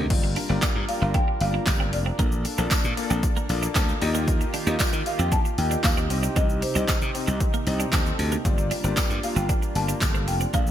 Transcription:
Already playing: swell
0.10 slap bass G1, analog synth pad G3 D4 F4 A#4, grand piano A#3 F4 G4 D5, kick, closed hi-hat, crash
0.24 muted clean electric guitar stroke
0.36 clean electric guitar D4, open hi-hat
0.49 slap bass G1, grand piano A#3 F4 G4 D5, clean electric guitar C4
0.62 clean electric guitar D4, kick, snare, clap, closed hi-hat, tambourine
0.75 slap bass G2, muted clean electric guitar stroke
0.88 grand piano A#3 F4 G4 D5, marimba F5, open hi-hat
1.02 slap bass G1, clean electric guitar C4, marimba F5
1.14 clean electric guitar D4, marimba G5, kick, closed hi-hat
1.28 muted clean electric guitar stroke
1.41 slap bass G1, grand piano A#3 F4 G4 D5, marimba F5, open hi-hat
1.54 clean electric guitar D4
1.66 slap bass G1, grand piano A#3 F4 G4 D5, kick, snare, clap, closed hi-hat, tambourine
1.80 clean electric guitar C4
1.93 slap bass F1, marimba D5, muted clean electric guitar stroke, open hi-hat
2.06 clean electric guitar C4
2.19 slap bass A#1, grand piano A#3 F4 A4 D5, clean electric guitar A#3, analog synth pad A#3 A4, kick, closed hi-hat, shaker
2.32 shaker
2.45 muted clean electric guitar stroke, open hi-hat, shaker
2.58 slap bass A#1, grand piano A#3 F4 A4 D5, clean electric guitar C4, shaker
2.70 clean electric guitar D4, kick, snare, clap, closed hi-hat, tambourine, shaker
2.84 slap bass A#2, shaker
2.97 grand piano A#3 F4 A4 D5, muted clean electric guitar stroke, open hi-hat, shaker
3.10 slap bass A#1, clean electric guitar C4, shaker
3.23 kick, closed hi-hat, shaker
3.36 clean electric guitar A#3, shaker
3.49 slap bass A#1, grand piano A#3 F4 A4 D5 F5, muted clean electric guitar stroke, open hi-hat, shaker
3.63 clean electric guitar D4, shaker
3.75 slap bass D2, grand piano A#3 F4 A4 D5 A5, clean electric guitar C4, kick, snare, clap, closed hi-hat, tambourine, shaker
3.89 shaker
4.01 slap bass D#2, analog synth pad D#3 F4 G4, grand piano A#3 F4 G4 D#5 A#5, muted clean electric guitar stroke, open hi-hat, shaker
4.14 clean electric guitar A#3, shaker
4.28 kick, closed hi-hat, shaker
4.41 muted clean electric guitar stroke, shaker
4.54 clean electric guitar D4, open hi-hat, shaker
4.67 slap bass D#2, grand piano A#3 F4 G4 D#5, clean electric guitar C4, shaker
4.79 clean electric guitar D4, kick, snare, clap, closed hi-hat, tambourine, shaker
4.93 slap bass D#3, muted clean electric guitar stroke, shaker
5.06 grand piano A#3 F4 G4 D#5, marimba F5, open hi-hat, shaker
5.19 slap bass F2, clean electric guitar C4, marimba G5, shaker
5.32 clean electric guitar D4, marimba A5, kick, closed hi-hat, shaker
5.45 muted clean electric guitar stroke, shaker
5.58 slap bass D#2, grand piano A#3 F4 G4 D#5, marimba G5, open hi-hat, shaker
5.71 clean electric guitar D4, shaker
5.83 slap bass D#2, grand piano A#3 F4 G4 D#5, marimba F5, kick, snare, clap, closed hi-hat, tambourine, shaker
5.97 clean electric guitar C4, shaker
6.10 slap bass C2, analog synth pad C3 C4 D#4, grand piano C4 D#4 G4 D#5, muted clean electric guitar stroke, open hi-hat, shaker
6.23 clean electric guitar D4, shaker
6.36 slap bass C2, clean electric guitar C4, marimba D#5, kick, closed hi-hat, shaker
6.49 shaker
6.62 marimba C5, muted clean electric guitar stroke, open hi-hat, shaker
6.75 slap bass C2, grand piano C4 D#4 G4 D#5, clean electric guitar D4, marimba D#5, shaker
6.88 clean electric guitar D#4, kick, snare, clap, closed hi-hat, tambourine, shaker
7.01 slap bass C3, shaker
7.15 grand piano C4 D#4 G4 D#5, muted clean electric guitar stroke, open hi-hat, shaker
7.27 slap bass C2, clean electric guitar C4, shaker
7.40 kick, closed hi-hat, shaker
7.54 clean electric guitar A#3, shaker
7.67 slap bass C2, grand piano C4 D#4 G4 D#5, muted clean electric guitar stroke, open hi-hat, shaker
7.80 clean electric guitar D4, shaker
7.92 slap bass D#2, grand piano C4 D#4 G4 A4, clean electric guitar C4, kick, snare, clap, closed hi-hat, tambourine, shaker
8.06 shaker
8.19 slap bass D2, muted clean electric guitar stroke, open hi-hat, shaker
8.32 clean electric guitar A#3, shaker
8.45 slap bass G1, analog synth pad G3 A#3 D4 F4, grand piano A#3 F4 G4 D5, kick, closed hi-hat, shaker
8.58 muted clean electric guitar stroke, shaker
8.71 clean electric guitar D4, open hi-hat, shaker
8.84 slap bass G1, grand piano A#3 F4 G4 D5, clean electric guitar C4, shaker
8.96 clean electric guitar D4, kick, snare, clap, closed hi-hat, tambourine, shaker
9.10 slap bass G2, muted clean electric guitar stroke, shaker
9.23 grand piano A#3 F4 G4 F5, marimba F5, open hi-hat, shaker
9.36 slap bass G1, clean electric guitar C4, marimba G5, shaker
9.49 clean electric guitar D4, kick, closed hi-hat, shaker
9.62 muted clean electric guitar stroke, shaker
9.75 slap bass G1, grand piano A#3 F4 G4 D5, marimba A5, open hi-hat, shaker
9.89 clean electric guitar D4, shaker
10.01 slap bass G1, grand piano A#3 F4 G4 A4, kick, snare, clap, closed hi-hat, tambourine, shaker
10.15 clean electric guitar C4, shaker
10.28 slap bass F1, marimba G5, muted clean electric guitar stroke, open hi-hat, shaker
10.40 clean electric guitar C4, shaker
10.54 slap bass A#1, analog synth pad A#2 F3 D4, grand piano A#3 F4 A4 D5, clean electric guitar A#3, marimba F5, kick, closed hi-hat, shaker
10.67 shaker

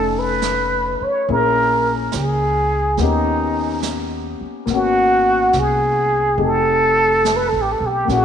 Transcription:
Already playing: upright bass F1, grand piano A3 C#4 D#4 A4, muted trumpet A4
0.19 muted trumpet B4
0.42 snare, hi-hat pedal
0.99 muted trumpet B4, muted upright bass stroke
1.04 muted trumpet C#5
1.27 upright bass A#1, grand piano A#3 C#4 E4 G#4, brush sweep
1.32 muted trumpet A#4
2.12 upright bass C#2, muted trumpet G#4, snare, hi-hat pedal
2.97 upright bass D#2, grand piano A#3 B3, brush sweep, snare
3.02 grand piano C#4 G4, muted trumpet D#4
3.83 snare, hi-hat pedal
4.41 muted upright bass stroke
4.66 upright bass G#1, grand piano A#3, brush sweep, snare
4.70 grand piano B3 C#4, muted trumpet F#4
4.77 grand piano F#4
5.53 upright bass C2, snare, hi-hat pedal
5.59 muted trumpet G#4
6.37 upright bass F1, grand piano A3 C4 D#4 G4, brush sweep
6.44 muted trumpet A4
7.25 snare, hi-hat pedal
7.36 muted trumpet B4
7.48 muted trumpet A4
7.53 upright bass A1
7.62 muted trumpet G4
7.72 muted trumpet A4
7.80 upright bass B1
7.86 muted trumpet G4
8.05 upright bass A#1, grand piano A#3 C#4
8.09 grand piano E4, muted trumpet F#4, brush sweep, snare
8.16 grand piano G#4

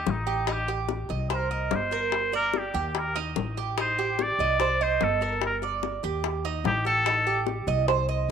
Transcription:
Already playing: cuban tres D#4, muted trumpet G4
0.07 upright bass A1, high bongo, low bongo
0.11 muted trumpet D#4
0.27 cuban tres G4, high bongo
0.47 cuban tres D#4, high bongo
0.53 muted trumpet G4
0.68 cuban tres G4, high bongo
0.89 high bongo
1.09 upright bass C2, cuban tres D#5, high bongo
1.30 cuban tres C5, high bongo
1.35 muted trumpet A#4
1.51 cuban tres D#5
1.71 upright bass G1, high bongo, low bongo
1.75 muted trumpet C5
1.91 cuban tres A#4, high bongo
2.12 high bongo
2.32 muted trumpet A#4, cuban tres D5, high bongo
2.54 high bongo
2.58 muted trumpet G4
2.74 upright bass D#2, cuban tres G4, high bongo
2.95 muted trumpet A#4, high bongo
3.16 cuban tres D#4
3.36 upright bass A1, high bongo, low bongo
3.57 cuban tres G4, high bongo
3.78 cuban tres D#4, muted trumpet C5, high bongo
3.99 cuban tres G4, high bongo
4.19 muted trumpet D5, high bongo
4.39 upright bass C2, cuban tres D#5, high bongo
4.60 cuban tres C5, high bongo
4.81 muted trumpet C5, cuban tres D#5
5.01 upright bass G1, muted trumpet A4, high bongo, low bongo
5.21 cuban tres A#4, high bongo
5.41 high bongo
5.46 muted trumpet A#4
5.62 cuban tres D5, high bongo
5.83 high bongo
6.03 upright bass D#2, cuban tres G4, high bongo
6.24 high bongo
6.45 cuban tres D#4
6.64 upright bass A1, muted trumpet G4, high bongo, low bongo
6.85 cuban tres G4, muted trumpet A4, high bongo
7.06 cuban tres D#4, high bongo
7.27 cuban tres G4, high bongo
7.47 high bongo
7.67 upright bass C2, cuban tres D#5, high bongo
7.88 cuban tres C5, high bongo
8.09 cuban tres D#5

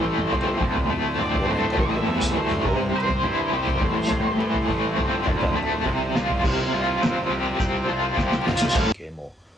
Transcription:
Already playing: overdriven electric guitar A2 E3 C5, transistor combo organ G3 C4 E4 A4, lead electric guitar C5
0.03 picked electric bass A1, overdriven electric guitar A3
0.18 mid tom
0.31 picked electric bass G1, overdriven electric guitar C4, floor tom
0.59 picked electric bass D1, overdriven electric guitar D2, transistor combo organ F3 D4 A4, kick
0.76 floor tom
0.90 picked electric bass D1, overdriven electric guitar A3, mid tom
1.19 picked electric bass D1, overdriven electric guitar C4, lead electric guitar D5
1.34 floor tom
1.46 picked electric bass D1, overdriven electric guitar A3, lead electric guitar C5
1.76 picked electric bass A1, overdriven electric guitar A2, transistor combo organ G3 E4 A4, lead electric guitar E5, kick, floor tom
2.07 picked electric bass E2, overdriven electric guitar E3
2.22 floor tom
2.35 picked electric bass D2, overdriven electric guitar A3, lead electric guitar C5
2.51 mid tom
2.64 picked electric bass C2, overdriven electric guitar C3, lead electric guitar A#4, transistor combo organ A#4, kick, floor tom
2.93 picked electric bass C2, lead electric guitar C5, overdriven electric guitar C5
3.09 floor tom
3.23 picked electric bass G2, overdriven electric guitar E4, mid tom
3.52 picked electric bass C2, overdriven electric guitar G4
3.67 floor tom
3.81 picked electric bass A1, overdriven electric guitar A2, transistor combo organ A4, kick
4.08 picked electric bass A1, overdriven electric guitar A2, floor tom
4.38 picked electric bass A2, overdriven electric guitar E3
4.54 floor tom
4.67 picked electric bass A1, overdriven electric guitar A3, kick
4.96 picked electric bass G1, overdriven electric guitar C4, floor tom
5.25 picked electric bass D1, overdriven electric guitar D2, transistor combo organ F3 D4 A4, kick
5.43 floor tom
5.56 picked electric bass D1, overdriven electric guitar A3
5.82 picked electric bass C2, overdriven electric guitar C3, transistor combo organ F3 G4 A#4, kick
6.15 picked electric bass C2, overdriven electric guitar F4, snare
6.30 floor tom
6.40 overdriven electric guitar C3, transistor combo organ F4 A#4 C5 G5
6.44 picked electric bass C2, kick, crash
6.73 picked electric bass C2, overdriven electric guitar F4
7.02 picked electric bass G1, overdriven electric guitar C4, snare, closed hi-hat
7.30 picked electric bass C2, overdriven electric guitar G4
7.59 picked electric bass C2, overdriven electric guitar C4, kick, closed hi-hat
7.88 picked electric bass C2, overdriven electric guitar F4
8.17 picked electric bass C2, overdriven electric guitar G4, kick, snare
8.32 snare
8.46 picked electric bass C2, overdriven electric guitar F4, snare
8.62 snare
8.73 picked electric bass A1, overdriven electric guitar A2, transistor combo organ G3 E4 A4 C5, lead electric guitar A4, kick, crash

